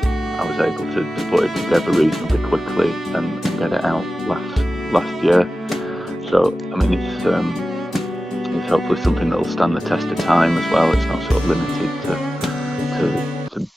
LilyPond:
<<
  \new Staff \with { instrumentName = "Cello" } { \time 6/8 \key g \lydian \tempo 4. = 53 fis'4 e'2 | d'4. d'4. | e'4 a4. r8 | b8 d'8 cis'8 b4.~ |
b4 d'8 e'4. | d'4 cis'8 b4. | }
  \new Staff \with { instrumentName = "Clean electric guitar" } { \time 6/8 \key g \lydian <a, d a d' fis'>8 <d a d' fis'>16 <a d' fis'>8 <a d' fis'>16 <a, e a cis' e'>8 <e a cis' e'>16 <a cis' e'>8 <a cis' e'>16 | <g b d' fis'>8 <g b d' fis'>16 <b d' fis'>8 <b d' fis'>16 <g b d' fis'>8 <g b d' fis'>16 <b d' fis'>8 <b d' fis'>16 | <a, fis a cis' e'>8 <fis a cis' e'>16 <a cis' e'>8 <a cis' e'>16 <a, fis a cis' e'>8 <fis a cis' e'>16 <a cis' e'>8 <a cis' e'>16 | <g b d' fis'>8 <g b d' fis'>16 <b d' fis'>8 <b d' fis'>16 <g b d' fis'>8 <g b d' fis'>16 <b d' fis'>8 <b d' fis'>16 |
<a, d a d' fis'>8 <d a d' fis'>16 <a d' fis'>8 <a d' fis'>16 <a, e g cis' e'>8 <e g cis' e'>16 <g cis' e'>8 <g cis' e'>16 | <b, fis b d' fis' cis''>8 <b d' fis' cis''>8 <b d' fis' cis''>16 <b d' fis' cis''>16 <b, fis b d' fis' cis''>8 <b d' fis' cis''>8 <b d' fis' cis''>16 <b d' fis' cis''>16 | }
  \new Staff \with { instrumentName = "Felt piano" } { \time 6/8 \key g \lydian <a d' fis'>8 <a d' fis'>8 <a d' fis'>8 <a cis' e'>8 <a cis' e'>8 <a cis' e'>8 | <g b fis'>8 <g b fis'>8 <g b fis'>8 <g b fis'>8 <g b fis'>8 <g b fis'>8 | <a cis' fis'>8 <a cis' fis'>8 <a cis' fis'>8 <a cis' fis'>8 <a cis' fis'>8 <a cis' fis'>8 | <g b fis'>8 <g b fis'>8 <g b fis'>8 <g b fis'>8 <g b fis'>8 <g b fis'>8 |
<a, fis a d'>8 <a, fis a d'>8 <a, fis a d'>8 <g a cis'>8 <g a cis'>8 <g a cis'>8 | <d b cis'>8 <d b cis'>8 <d b cis'>8 <d b cis'>8 <d b cis'>8 <d b cis'>8 | }
  \new Staff \with { instrumentName = "Tonewheel organ" } { \time 6/8 \key g \lydian fis'4. e'4. | fis'2.~ | fis'2. | fis'2.~ |
fis'4. g'4. | b'2. | }
  \new Staff \with { instrumentName = "Tonewheel organ" } { \clef bass \time 6/8 \key g \lydian << { a2. | g2. | a2. | g2. |
a2. | cis''2. | } \\ { <a, d>4. cis4. | b,2. | cis2. | b,2. |
<a, d>4. cis4. | d2. | } >> }
  \new DrumStaff \with { instrumentName = "Drums" } \drummode { \time 6/8 <hh bd>8 hh8 hh8 sn16 sn16 sn16 sn16 sn16 sn16 | <hh bd>8 hh8 hh8 <hh sn>8 hh8 hh8 | <hh bd>8 hh8 hh8 <hh sn>8 hh8 hh8 | <hh bd>8 hh8 hh8 <hh sn>8 hh8 hh8 |
<hh bd>8 hh8 hh8 <hh sn>8 hh8 <hh bd>8 | <cymc bd>8 cymr8 cymr8 <cymr sn>8 cymr8 cymr8 | }
>>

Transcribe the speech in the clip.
I was able to, to put it together reasonably quickly and, and get it out last last year. So I mean, it's um, it's hopefully something that'll stand the test of time as well. It's not sort of limited to to, to